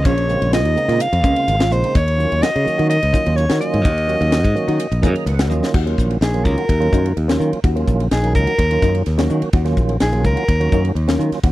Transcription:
Already playing: C#3 G#3 A#3 C4 F4
0.05 A#1 C#4 C#5, kick, hi-hat pedal, ride
0.18 ride
0.28 C#3 G#3 A#3 C4 F4, hi-hat pedal
0.42 A#1, ride
0.53 F4 D#5, snare, hi-hat pedal, ride
0.65 D#2, ride
0.75 C#3 G#3 A#3 C4 D#4, hi-hat pedal
0.88 A#2 F4, snare, ride
1.00 F5, hi-hat pedal, ride
1.13 F2, ride
1.23 C#2 C#3 G#3 A#3 C4 C#4 F4, kick, hi-hat pedal
1.36 ride
1.48 G#1, hi-hat pedal, ride
1.59 F4, snare, ride
1.71 A#1 C#3 G#3 A#3 C4 D#4 C5, hi-hat pedal
1.84 ride
1.95 D#2 D#4 C#5, kick, hi-hat pedal, ride
2.08 ride
2.18 D#3 F#3 A#3 C#4 F4, hi-hat pedal
2.32 D#2, ride
2.42 F#4 D#5, snare, hi-hat pedal, ride
2.56 C#3, ride
2.64 D#3 F#3 A#3 C#4 F#4, muted fingered electric bass stroke, hi-hat pedal
2.78 D#3 F#4, ride
2.89 D#5, hi-hat pedal, ride
3.03 C#2, ride
3.13 D#3 F#3 A#3 C#4 D#4 F4, kick, hi-hat pedal
3.26 D#2, ride
3.36 C#5, hi-hat pedal, ride
3.49 D#3 F#4, snare, ride
3.60 D#3 F#3 A#3 C#4 F4 D#5, hi-hat pedal
3.74 G#2, ride
3.85 D#2 D#4, kick, hi-hat pedal, ride
3.98 ride
4.07 D#3 F#3 A#3 C#4 F#4, hi-hat pedal
4.21 D#2, ride
4.32 F#4, snare, hi-hat pedal, ride
4.44 G#2, kick, ride
4.55 D#3 F#3 A#3 C#4 F#4, hi-hat pedal
4.68 D#3 F#4, ride
4.80 hi-hat pedal, ride
4.92 A#1, ride
5.02 F#2 D#3 F#3 A#3 C#4 D#4 G#4 A#5, kick, hi-hat pedal
5.16 ride
5.26 C#2 F#5, hi-hat pedal, ride
5.39 F#4, snare, ride
5.49 D#2 D#3 F#3 A#3 C#4 F4 D#5, hi-hat pedal, high tom
5.63 snare
5.74 D#2 F#4, kick, crash
5.86 D#3 F#3 A#3 C#4 F4, ride
5.98 A#1, kick, hi-hat pedal
6.10 ride
6.21 A#1 D#4 G#4, snare, ride
6.33 D#3 F#3 A#3 C#4 F4, ride
6.45 C#2 A#4, kick, hi-hat pedal
6.58 F#4, ride
6.69 D#2, kick, ride
6.80 D#3 F#3 A#3 C#4 F4, ride
6.93 F#2 D#4, kick, hi-hat pedal
7.06 ride
7.17 D#2, ride
7.28 D#3 F#3 A#3 C#4 F4, snare, ride
7.40 D#3, hi-hat pedal
7.53 muted fingered electric bass stroke, ride
7.64 D#2 F#4, kick, ride
7.76 D#3 F#3 A#3 C#4 F4, ride
7.88 A#1, kick, hi-hat pedal
8.00 ride
8.11 A#1 D#4 G#4, snare, ride
8.23 D#3 F#3 A#3 C#4 D#4, ride
8.35 C#2 A#4, kick, hi-hat pedal
8.47 F#4, ride
8.58 D#2, kick, ride
8.70 D#3 F#3 A#3 C#4 F4, ride
8.82 F#2 D#4, kick, hi-hat pedal
8.95 ride
9.06 D#2, snare, ride
9.18 D#3 F#3 A#3 C#4 F#4, snare, ride
9.30 D#3, hi-hat pedal
9.42 muted fingered electric bass stroke, ride
9.53 D#2 F#4, kick, ride
9.65 D#3 F#3 A#3 C#4 F4, snare, ride
9.77 A#1, kick, hi-hat pedal
9.89 ride
10.00 A#1 D#4 G#4, snare, ride
10.12 D#3 F#3 A#3 C#4 F4, ride
10.24 C#2 A#4, kick, hi-hat pedal
10.37 F#4, ride
10.48 D#2, kick, ride
10.60 D#3 F#3 A#3 C#4 F#4, ride
10.72 F#2 D#4, kick, hi-hat pedal
10.85 ride
10.95 D#2, ride
11.07 D#3 F#3 A#3 C#4 F4, snare, ride
11.19 D#3, hi-hat pedal
11.32 muted fingered electric bass stroke, snare, ride
11.43 D#2 F#4, kick, ride

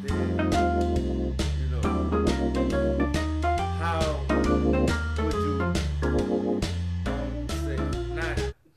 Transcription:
0.08 F2 G3 A3 C4 D#4 F4, kick, ride
0.39 D#4 D#5
0.52 D#2 F4 F5, kick, snare, hi-hat pedal, ride
0.81 ride
0.96 C2, kick, ride
1.39 D2, kick, snare, hi-hat pedal, ride
1.83 D#2 F#3 G3 A3 C4 D4 E4 G4, kick, ride
2.11 G3 G#3 A#3 C#4 D#4 F4 G#4
2.26 C2 A#3 A#4, kick, snare, hi-hat pedal, ride
2.55 C4 C5, ride
2.70 C#2 C#4 C#5, kick, ride
3.00 D4 D5
3.14 D#2 D#4 D#5, kick, snare, hi-hat pedal, ride
3.42 F4 F5, ride
3.57 F2 G4 G5, kick, ride
4.01 C#2, kick, snare, hi-hat pedal, ride
4.29 G#3 A#3 C4 D4 D#4 F4 D#5, ride
4.44 D2 D4 D5, kick, ride
4.73 C4 C5
4.87 D#2 A#3 A#4, kick, snare, hi-hat pedal, ride
5.16 A3 A4, ride
5.31 F2 G#3 G#4, kick, ride
5.60 F3 F4
5.75 D2, kick, snare, hi-hat pedal, ride
6.02 A#3 C4 D4 F4 G#4, ride
6.18 G2, kick, ride
6.62 F2, kick, snare, hi-hat pedal, ride
7.05 A#1 G#3 C4 D4, kick, ride
7.49 D2 E4, kick, snare, hi-hat pedal, ride
7.77 G#3 C4 D4 E4, ride
7.89 A#1 E4 F4, ride
7.93 kick
8.21 snare, ride
8.36 C2 G#4, kick, snare, hi-hat pedal, ride

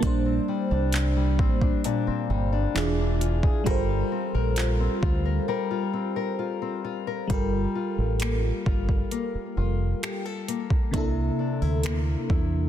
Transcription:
Already playing: C3 A#3 A4
0.00 A#1 G3 A#3 D4, kick, closed hi-hat
0.04 D4 C5
0.25 C4
0.48 G3
0.71 C2 D4
0.92 C4, clap, closed hi-hat
1.16 G3
1.39 A1 C4, kick
1.61 D4, kick
1.84 A#2 D4, closed hi-hat
2.07 C4, muted fingered electric bass stroke
2.30 G1 G3
2.53 D4
2.75 E1 E3 D4 F4 G#4, clap, closed hi-hat
2.98 D4
3.21 F4, closed hi-hat
3.43 G#4, kick
3.64 G1 G3 F4 A4 A#4, kick, closed hi-hat
3.69 A#4 C5
3.89 F4
4.12 C4
4.34 A#1 A#4
4.56 F4, clap, closed hi-hat
4.80 C4
5.03 D2 F4, kick
5.25 A#4
5.48 G3 A#4
5.71 F4
5.93 C4
6.16 A#4
6.39 F4
6.62 C4
6.84 F4
7.07 A#4
7.27 G1 G3 F4, kick, closed hi-hat
7.32 A4 A#4
7.75 F4
7.98 A1
8.20 A#3, finger snap, closed hi-hat
8.66 G1 F4, kick
8.89 kick
9.11 A#3, closed hi-hat
9.35 muted fingered electric bass stroke
9.57 F1 F4
10.03 G4, finger snap, closed hi-hat
10.25 A4
10.48 A#3, closed hi-hat
10.70 kick
10.91 C2 C3 A#3 D4, kick, closed hi-hat
10.96 E4 A4
11.39 D4
11.62 D2 E4
11.83 A#3, finger snap, closed hi-hat
12.30 E2 E4, kick

